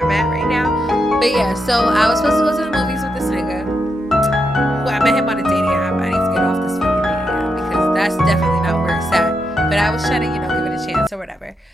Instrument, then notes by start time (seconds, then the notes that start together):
grand piano
Already playing: D#2 B4 B5
0.19 A#4 A#5
0.41 G#3 B3 D#4 B4 B5
0.65 A#4 A#5
0.89 G#3 B3 D#4 G#4 G#5
1.11 C#5 C#6
1.34 B1 B4 B5
1.79 G#3 B3 D#4 D#5 D#6
2.02 E5 E6
2.26 G#3 B3 D#4 D#5 D#6
2.73 B1 G#5 G#6
3.19 G#3 B3 D#4
3.66 G#3 B3 D#4
4.11 C#2 E5 E6
4.33 G#5 G#6
4.55 G#3 B3 C#4 F#5 F#6
5.01 G#3 B3 C#4 E5 E6
5.45 F#2 D#5 D#6
5.67 C#5 C#6
5.91 F#3 A#3 C#4
6.13 E5 E6
6.36 F#3 A#3 C#4 F#5 F#6
6.81 B1 D#5 D#6
7.04 G#5 G#6
7.27 F#3 A#3 D#4 F#5 F#6
7.74 F#3 A#3 D#4 D#5 D#6
8.19 E2 C#5 C#6
8.42 B4 B5
8.66 G#3 B3 E4
8.89 G#5 G#6
9.12 G#3 B3 E4 E5 E6
9.57 D#2 F#5 F#6
9.79 A#5 A#6
10.04 D#3 B3 F#4 G#5 G#6
10.49 D#3 B3 F#4 F#5 F#6
10.94 C#2 E5 E6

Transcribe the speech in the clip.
I'm at right now. But yeah, so I was supposed to go to the movies with this nigga who I met him on a dating app. I need to get off this fucking dating app because that's definitely not where it's at. But I was trying to, you know, give it a chance or whatever.